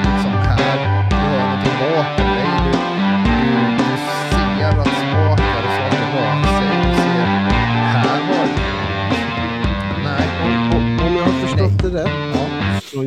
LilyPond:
<<
  \new Staff \with { instrumentName = "Transistor combo organ" } { \time 4/4 \key c \major \tempo 4 = 112 <d' g' b'>8 <d' g' d''>8 <d' g' b'>8 <d' g' b'>8 <d' g' d''>8 <d' g' a'>8 <d' g' b'>8 <d' g' d''>8 | <d' g' b'>8 <d' g' a'>8 <d' g' b'>8 <d' g' b'>8 <d' g' a'>8 <d' g' b'>8 <d' g' b'>8 <d' g' b'>8 | <d' g' d''>8 <d' g' b'>8 <d' g' b'>8 <d' g' b'>8 <d' g' b'>8 <d' g' b'>8 <d' g' b'>8 <d' g' b'>8 | <d' g' d''>8 <d' g' b'>8 <d' g' b'>8 <d' g' b'>8 <d' g' b'>8 <d' g' a'>8 <d' g' d''>8 <d' g' a'>8 |
r1 | r1 | }
  \new Staff \with { instrumentName = "Distorted electric guitar" } { \clef bass \time 4/4 \key c \major <g, g>8 g,8 <cis cis'>8 g,8 <g, g>4 <d d'>4 | <g g'>8 <f f'>4 <g, g>8 <bes, bes>4 <d d'>4 | <g, g>8 g,8 <cis cis'>8 g,8 <g, g>4 <d d'>4 | <g g'>8 <f f'>4 <g, g>8 <bes, bes>4 <d d'>4 |
<g, g>4 <bes, bes>4 <g, g>4 <f, f>8 <bes, bes>8~ | <bes, bes>8 <f f'>8 <c c'>8 g,8 r8 <d d'>4 <g, g>8 | }
  \new DrumStaff \with { instrumentName = "Drums" } \drummode { \time 4/4 <cymc bd>8. bd16 <cymc sn>4 <cymc bd>4 <cymc sn>4 | <cymc bd>8. bd16 <cymc sn>4 <cymc bd>4 <cymc sn>4 | <cymc bd>8. bd16 <cymc sn>4 <cymc bd>4 <cymc sn>4 | <cymc bd>8. bd16 <cymc sn>4 <cymc bd>4 <cymc sn>8 sn16 sn16 |
<cymc bd tomfh>8 tomfh8 <sn tomfh>8 tomfh8 <bd tomfh>8 tomfh8 <sn tomfh>8 tomfh8 | <bd tomfh>8 <bd tomfh>8 <sn tomfh>8 tomfh8 <bd tomfh>8 tomfh8 <sn tomfh>8 tomfh8 | }
>>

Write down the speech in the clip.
liksom här, du hör någonting bakom dig, du, du, du ser att spakar och saker rör sig, du ser, här har, nej, Om, om, om jag har förstått Nej. det rätt ja, från